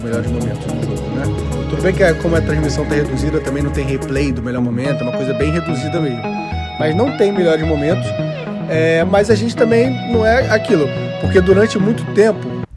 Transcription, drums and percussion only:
0, 0, Header, 1, 3, 480
1, 0, Start_track
1, 0, Key_signature, 4, "major"
1, 0, Tempo, 555556
1, 1794, Time_signature, 4, 2, 24, 8
1, 10932, End_track
2, 0, Start_track
2, 0, Title_t, "Percussion blips"
2, 713, Note_on_c, 9, 61, 68
2, 799, Note_off_c, 9, 61, 0
2, 1194, Note_on_c, 9, 61, 72
2, 1280, Note_off_c, 9, 61, 0
2, 2034, Note_on_c, 9, 61, 53
2, 2121, Note_off_c, 9, 61, 0
2, 2635, Note_on_c, 9, 61, 74
2, 2721, Note_off_c, 9, 61, 0
2, 2993, Note_on_c, 9, 61, 57
2, 3080, Note_off_c, 9, 61, 0
2, 3473, Note_on_c, 9, 61, 51
2, 3559, Note_off_c, 9, 61, 0
2, 10932, End_track
3, 0, Start_track
3, 0, Title_t, "Drums"
3, 113, Note_on_c, 9, 69, 71
3, 199, Note_off_c, 9, 69, 0
3, 234, Note_on_c, 9, 69, 45
3, 320, Note_off_c, 9, 69, 0
3, 353, Note_on_c, 9, 69, 68
3, 440, Note_off_c, 9, 69, 0
3, 474, Note_on_c, 9, 69, 35
3, 560, Note_off_c, 9, 69, 0
3, 594, Note_on_c, 9, 69, 71
3, 680, Note_off_c, 9, 69, 0
3, 713, Note_on_c, 9, 69, 48
3, 799, Note_off_c, 9, 69, 0
3, 833, Note_on_c, 9, 69, 69
3, 920, Note_off_c, 9, 69, 0
3, 1074, Note_on_c, 9, 69, 72
3, 1160, Note_off_c, 9, 69, 0
3, 1194, Note_on_c, 9, 69, 45
3, 1280, Note_off_c, 9, 69, 0
3, 1313, Note_on_c, 9, 69, 70
3, 1400, Note_off_c, 9, 69, 0
3, 1554, Note_on_c, 9, 69, 73
3, 1641, Note_off_c, 9, 69, 0
3, 1675, Note_on_c, 9, 69, 46
3, 1762, Note_off_c, 9, 69, 0
3, 1795, Note_on_c, 9, 69, 68
3, 1881, Note_off_c, 9, 69, 0
3, 1914, Note_on_c, 9, 69, 33
3, 2001, Note_off_c, 9, 69, 0
3, 2034, Note_on_c, 9, 69, 74
3, 2121, Note_off_c, 9, 69, 0
3, 2154, Note_on_c, 9, 69, 46
3, 2240, Note_off_c, 9, 69, 0
3, 2275, Note_on_c, 9, 69, 73
3, 2362, Note_off_c, 9, 69, 0
3, 2396, Note_on_c, 9, 69, 33
3, 2482, Note_off_c, 9, 69, 0
3, 2515, Note_on_c, 9, 69, 71
3, 2601, Note_off_c, 9, 69, 0
3, 2635, Note_on_c, 9, 69, 46
3, 2721, Note_off_c, 9, 69, 0
3, 2754, Note_on_c, 9, 69, 71
3, 2840, Note_off_c, 9, 69, 0
3, 2993, Note_on_c, 9, 69, 71
3, 3080, Note_off_c, 9, 69, 0
3, 3113, Note_on_c, 9, 69, 48
3, 3199, Note_off_c, 9, 69, 0
3, 3232, Note_on_c, 9, 69, 71
3, 3319, Note_off_c, 9, 69, 0
3, 3353, Note_on_c, 9, 69, 35
3, 3439, Note_off_c, 9, 69, 0
3, 3473, Note_on_c, 9, 69, 72
3, 3559, Note_off_c, 9, 69, 0
3, 3593, Note_on_c, 9, 69, 48
3, 3679, Note_off_c, 9, 69, 0
3, 10932, End_track
0, 0, End_of_file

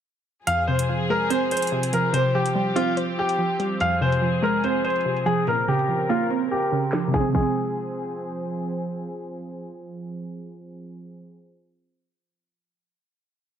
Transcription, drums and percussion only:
0, 0, Header, 1, 2, 480
1, 0, Start_track
1, 0, Key_signature, -4, "minor"
1, 0, Tempo, 416667
1, 544, Time_signature, 4, 2, 24, 8
1, 15665, End_track
2, 0, Start_track
2, 0, Title_t, "Drums"
2, 543, Note_on_c, 9, 42, 72
2, 658, Note_off_c, 9, 42, 0
2, 910, Note_on_c, 9, 42, 71
2, 1025, Note_off_c, 9, 42, 0
2, 1504, Note_on_c, 9, 42, 75
2, 1619, Note_off_c, 9, 42, 0
2, 1743, Note_on_c, 9, 42, 61
2, 1807, Note_off_c, 9, 42, 0
2, 1807, Note_on_c, 9, 42, 62
2, 1871, Note_off_c, 9, 42, 0
2, 1871, Note_on_c, 9, 42, 59
2, 1927, Note_off_c, 9, 42, 0
2, 1927, Note_on_c, 9, 42, 61
2, 2042, Note_off_c, 9, 42, 0
2, 2110, Note_on_c, 9, 42, 74
2, 2223, Note_off_c, 9, 42, 0
2, 2223, Note_on_c, 9, 42, 80
2, 2338, Note_off_c, 9, 42, 0
2, 2463, Note_on_c, 9, 42, 76
2, 2578, Note_off_c, 9, 42, 0
2, 2830, Note_on_c, 9, 42, 71
2, 2945, Note_off_c, 9, 42, 0
2, 3183, Note_on_c, 9, 42, 74
2, 3298, Note_off_c, 9, 42, 0
2, 3423, Note_on_c, 9, 42, 71
2, 3538, Note_off_c, 9, 42, 0
2, 3790, Note_on_c, 9, 42, 71
2, 3905, Note_off_c, 9, 42, 0
2, 4143, Note_on_c, 9, 42, 82
2, 4259, Note_off_c, 9, 42, 0
2, 4382, Note_on_c, 9, 42, 75
2, 4497, Note_off_c, 9, 42, 0
2, 4750, Note_on_c, 9, 42, 74
2, 4865, Note_off_c, 9, 42, 0
2, 5342, Note_on_c, 9, 42, 73
2, 5458, Note_off_c, 9, 42, 0
2, 5583, Note_on_c, 9, 42, 63
2, 5647, Note_off_c, 9, 42, 0
2, 5647, Note_on_c, 9, 42, 65
2, 5710, Note_off_c, 9, 42, 0
2, 5710, Note_on_c, 9, 42, 60
2, 5767, Note_off_c, 9, 42, 0
2, 5767, Note_on_c, 9, 42, 59
2, 5882, Note_off_c, 9, 42, 0
2, 5951, Note_on_c, 9, 42, 74
2, 6064, Note_off_c, 9, 42, 0
2, 6064, Note_on_c, 9, 42, 80
2, 6179, Note_off_c, 9, 42, 0
2, 6303, Note_on_c, 9, 42, 75
2, 6418, Note_off_c, 9, 42, 0
2, 6670, Note_on_c, 9, 42, 72
2, 6785, Note_off_c, 9, 42, 0
2, 7023, Note_on_c, 9, 42, 72
2, 7138, Note_off_c, 9, 42, 0
2, 7263, Note_on_c, 9, 42, 72
2, 7378, Note_off_c, 9, 42, 0
2, 7630, Note_on_c, 9, 42, 70
2, 7745, Note_off_c, 9, 42, 0
2, 7979, Note_on_c, 9, 39, 81
2, 7983, Note_on_c, 9, 38, 103
2, 7983, Note_on_c, 9, 42, 79
2, 8094, Note_off_c, 9, 39, 0
2, 8098, Note_off_c, 9, 38, 0
2, 8098, Note_off_c, 9, 42, 0
2, 8223, Note_on_c, 9, 36, 106
2, 8224, Note_on_c, 9, 38, 86
2, 8339, Note_off_c, 9, 36, 0
2, 8339, Note_off_c, 9, 38, 0
2, 8463, Note_on_c, 9, 36, 107
2, 8463, Note_on_c, 9, 49, 87
2, 8579, Note_off_c, 9, 36, 0
2, 8579, Note_off_c, 9, 49, 0
2, 15665, End_track
0, 0, End_of_file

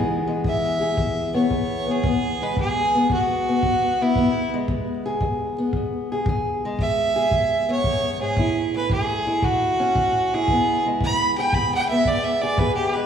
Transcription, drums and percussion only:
0, 0, Header, 1, 2, 480
1, 0, Start_track
1, 0, Key_signature, 4, "major"
1, 0, Tempo, 527704
1, 1856, Time_signature, 4, 2, 24, 8
1, 11871, End_track
2, 0, Start_track
2, 0, Title_t, "Drums"
2, 404, Note_on_c, 9, 36, 65
2, 495, Note_off_c, 9, 36, 0
2, 886, Note_on_c, 9, 36, 67
2, 977, Note_off_c, 9, 36, 0
2, 1369, Note_on_c, 9, 36, 62
2, 1460, Note_off_c, 9, 36, 0
2, 1852, Note_on_c, 9, 36, 75
2, 1943, Note_off_c, 9, 36, 0
2, 2334, Note_on_c, 9, 36, 63
2, 2425, Note_off_c, 9, 36, 0
2, 2817, Note_on_c, 9, 36, 68
2, 2908, Note_off_c, 9, 36, 0
2, 3299, Note_on_c, 9, 36, 65
2, 3390, Note_off_c, 9, 36, 0
2, 3780, Note_on_c, 9, 36, 69
2, 3871, Note_off_c, 9, 36, 0
2, 4258, Note_on_c, 9, 36, 60
2, 4349, Note_off_c, 9, 36, 0
2, 4736, Note_on_c, 9, 36, 65
2, 4827, Note_off_c, 9, 36, 0
2, 5212, Note_on_c, 9, 36, 60
2, 5303, Note_off_c, 9, 36, 0
2, 5693, Note_on_c, 9, 36, 77
2, 5784, Note_off_c, 9, 36, 0
2, 6174, Note_on_c, 9, 36, 62
2, 6265, Note_off_c, 9, 36, 0
2, 6652, Note_on_c, 9, 36, 64
2, 6743, Note_off_c, 9, 36, 0
2, 7132, Note_on_c, 9, 36, 64
2, 7223, Note_off_c, 9, 36, 0
2, 7610, Note_on_c, 9, 36, 69
2, 7701, Note_off_c, 9, 36, 0
2, 8092, Note_on_c, 9, 36, 62
2, 8183, Note_off_c, 9, 36, 0
2, 8572, Note_on_c, 9, 36, 66
2, 8663, Note_off_c, 9, 36, 0
2, 9053, Note_on_c, 9, 36, 61
2, 9144, Note_off_c, 9, 36, 0
2, 9532, Note_on_c, 9, 36, 69
2, 9622, Note_off_c, 9, 36, 0
2, 10011, Note_on_c, 9, 36, 66
2, 10101, Note_off_c, 9, 36, 0
2, 10486, Note_on_c, 9, 36, 71
2, 10576, Note_off_c, 9, 36, 0
2, 10962, Note_on_c, 9, 36, 64
2, 11053, Note_off_c, 9, 36, 0
2, 11441, Note_on_c, 9, 36, 80
2, 11532, Note_off_c, 9, 36, 0
2, 11871, End_track
0, 0, End_of_file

